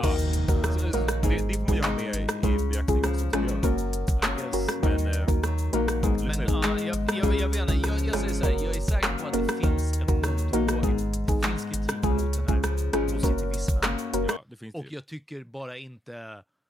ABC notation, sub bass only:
X:1
M:4/4
L:1/16
Q:1/4=100
K:Ebm
V:1 name="Sub bass" clef=bass
E,,3 E,,3 B,,,2 A,,,3 A,,,2 z A,,, z | D,,3 D,,3 A,,,2 G,,,3 G,,,2 z G,,, z | E,,3 E,,3 B,,,2 A,,,3 A,,,2 z A,,, z | D,,3 D,,3 A,,,2 G,,,3 G,,,2 z G,,, z |
E,,3 E,,3 B,,,2 A,,,3 A,,,2 z A,,, z | D,,3 D,,3 A,,,2 G,,,3 G,,,2 z G,,, z |]